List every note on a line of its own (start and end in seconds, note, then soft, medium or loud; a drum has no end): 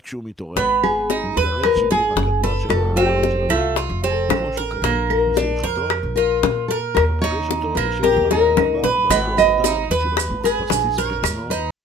0.56 1.32 G#1 medium
0.56 1.09 B3 medium
0.56 high bongo medium
0.83 1.36 G#4 loud
0.83 high bongo soft
0.83 claves medium
1.10 1.36 D#4 medium
1.10 high bongo medium
1.36 1.74 D#2 medium
1.36 1.64 B4 medium
1.36 1.89 B4 medium
1.64 1.91 A#4 loud
1.64 high bongo medium
1.64 claves medium
1.76 2.14 G#1 medium
1.91 2.42 G#4 medium
1.91 2.41 G#4 loud
1.91 high bongo soft
2.16 2.67 F#1 medium
2.16 high bongo medium
2.16 low bongo medium
2.43 2.95 A4 medium
2.43 2.68 B4 medium
2.43 high bongo soft
2.69 3.45 F1 medium
2.69 2.97 A4 medium
2.69 high bongo medium
2.69 claves medium
2.96 3.49 C4 medium
2.96 3.50 G4 medium
2.96 high bongo soft
3.23 high bongo medium
3.49 3.88 C2 medium
3.49 3.76 A3 medium
3.49 4.00 F4 medium
3.49 high bongo soft
3.49 claves medium
3.76 4.03 F4 medium
3.76 high bongo medium
3.89 4.28 F1 medium
4.03 4.55 C4 medium
4.03 4.54 A4 medium
4.03 high bongo soft
4.29 4.80 A1 medium
4.29 high bongo medium
4.29 low bongo medium
4.29 claves medium
4.57 4.83 A#4 medium
4.82 5.59 A#1 medium
4.82 5.36 A#3 medium
4.82 high bongo medium
5.10 5.60 A#4 medium
5.10 high bongo soft
5.10 claves medium
5.37 5.63 D4 medium
5.37 high bongo medium
5.63 6.01 F2 medium
5.63 6.16 A#4 medium
5.63 6.13 C5 medium
5.90 high bongo medium
5.90 claves medium
6.03 6.42 A#1 medium
6.16 6.69 F4 medium
6.16 6.68 A#4 medium
6.16 high bongo soft
6.43 6.94 A#2 medium
6.43 high bongo medium
6.43 low bongo medium
6.68 6.76 A4 medium
6.68 7.22 A#4 medium
6.68 high bongo soft
6.95 7.73 D#2 medium
6.95 7.02 A#4 medium
6.95 high bongo medium
6.95 claves medium
7.22 7.76 D#4 medium
7.22 7.72 C#5 loud
7.22 high bongo soft
7.51 high bongo medium
7.75 8.15 A#1 medium
7.75 8.03 A#3 medium
7.75 8.01 B4 medium
7.75 high bongo soft
7.75 claves medium
8.03 8.30 G4 medium
8.03 8.30 A#4 medium
8.03 high bongo medium
8.16 8.55 D#2 medium
8.31 8.83 D#4 medium
8.31 8.81 A#4 medium
8.31 high bongo medium
8.57 8.81 C#2 medium
8.57 low bongo loud
8.57 claves medium
8.83 9.08 A#1 medium
8.83 9.10 B4 medium
8.83 low bongo medium
9.10 9.86 G#1 medium
9.10 9.63 B3 medium
9.10 9.18 D#5 medium
9.10 high bongo medium
9.10 maracas medium
9.37 9.88 D#5 loud
9.37 high bongo soft
9.37 claves medium
9.37 maracas soft
9.64 9.90 D#4 medium
9.64 high bongo medium
9.64 maracas medium
9.90 10.29 D#2 medium
9.90 10.43 B4 medium
9.90 maracas soft
10.17 high bongo medium
10.17 claves medium
10.17 maracas medium
10.30 10.69 G#1 medium
10.44 10.97 G#4 medium
10.44 10.98 B4 medium
10.44 high bongo soft
10.44 maracas soft
10.70 11.21 A#1 medium
10.70 high bongo medium
10.70 low bongo medium
10.70 maracas medium
10.98 11.50 A#4 medium
10.98 11.48 C#5 medium
10.98 high bongo soft
10.98 maracas soft
11.23 11.71 D#2 medium
11.23 high bongo medium
11.23 claves medium
11.23 maracas medium
11.50 11.71 D#4 medium
11.50 11.71 B4 medium
11.50 high bongo soft
11.50 maracas soft